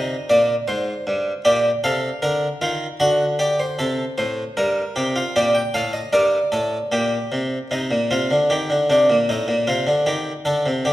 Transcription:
Already playing: C3 D#4 D#5
0.30 A#2 D5
0.68 G#2 C5
1.07 G2
1.45 A#2 G4 D5
1.84 C3 A4 F5
2.22 D3 A#4
2.61 D#3 F4
3.00 D3 F#4 F#5
3.39 G4 D5
3.60 C5
3.79 C3 A4
4.18 A2 C5
4.57 G2 A#4
4.96 C3 G4
5.16 F4
5.36 A#2 G4 D5
5.55 G5
5.74 A2 A4 F5
5.93 D#5
6.13 G2 A#4 D5
6.52 A2 A4
6.92 A#2 G4
7.32 C3
7.71 C3 D#4
7.91 A#2
8.11 C3 F4
8.31 D3
8.50 D#3 G4
8.70 D3
8.90 C3 D4
9.10 A#2
9.29 A2 D#4
9.48 A#2
9.67 C3 F4
9.87 D3
10.06 D#3 G4
10.45 D3 A4
10.66 C3
10.85 D3 G4

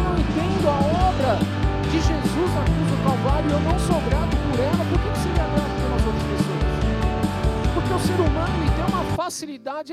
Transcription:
Already playing: D2 E3 A3 E4 F#4
0.00 F#3
0.16 A1 D3 F#3 A3 E4, kick, snare, tambourine
0.29 snare
0.37 F#1 F#3 A3 E4 F#4, tambourine
0.49 snare
0.57 D3 F#3 A3 E4, snare, tambourine
0.79 F#1 A3, snare, tambourine
0.91 snare
0.99 G1 G2 D3 G3 B3 D4, kick, crash, tambourine
1.21 B3, ride, tambourine
1.41 G2 D3 G3 B3 D4, snare, ride, tambourine
1.46 D4
1.62 G1 G3 B3 D4 G4, kick, ride, tambourine
1.83 D2 D3 G3 B3 D4, ride, tambourine
2.03 B1 B3 D4 G4, kick, ride, tambourine
2.07 G3
2.24 D3 G3 B3 D4, snare, ride, tambourine
2.46 G1 B3, ride, tambourine
2.66 A1 A2 E3 G3 C4 E4, kick, ride, tambourine
2.88 A3, ride, tambourine
3.07 A2 E3 G3 C4 E4, snare, ride, tambourine
3.28 A1 C4 E4 G4, kick, ride, tambourine
3.33 G3
3.49 E2 E3 G3 A3 C4 E4, ride, tambourine
3.69 C2 C4 E4 G4, kick, ride, tambourine
3.73 G3
3.90 E3 G3 C4 E4, snare, ride, tambourine
4.11 F#1 A3, kick, ride, tambourine
4.31 G1 G2 D3 G3 B3 D4, kick, ride, tambourine
4.53 B3, ride, tambourine
4.73 G2 D3 G3 B3 D4, snare, ride, tambourine
4.77 D4
4.94 G1 G3 B3 D4 G4, kick, ride, tambourine
5.15 D2 D3 G3 B3 D4, ride, tambourine
5.35 B1 B3 D4 G4, kick, ride, tambourine
5.40 G3
5.56 D3 G3 B3 C4 D4, snare, ride, tambourine
5.68 D4
5.77 C2 B3, ride, tambourine
5.98 D2 D3 F#3 A3 D4, kick, ride, tambourine
6.19 A3, ride, tambourine
6.39 D3 F#3 A3 D4, snare, ride, tambourine
6.60 D2 F#3 A3 D4 F#4, kick, ride, tambourine
6.80 A1 D3 F#3 A3 D4, kick, ride, tambourine
7.01 F#1 F#3 A3 D4 F#4, kick, ride, tambourine
7.22 D3 F#3 A3 D4, snare, ride, tambourine
7.43 F#1 A3, kick, open hi-hat, ride, tambourine
7.64 G1 G2 D3 G3 B3 D4, kick, hi-hat pedal, ride, tambourine
7.85 B3, ride, tambourine
8.05 G2 D3 G3 B3 D4, snare, ride, tambourine
8.26 G1 G3 B3 D4 G4, kick, ride
8.46 D2 D3 G3 B3 D4, ride, tambourine
8.67 B1 G3 B3 D4 G4, kick, ride, tambourine
8.87 D3 G3 B3 D4, snare, ride, tambourine
9.09 G1 B3, ride, tambourine

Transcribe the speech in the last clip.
não entendo a obra de Jesus na cruz do Calvário e eu não sou grato por ela, por que, que seria grato pelas outras pessoas? Porque o ser humano ele tem uma facilidade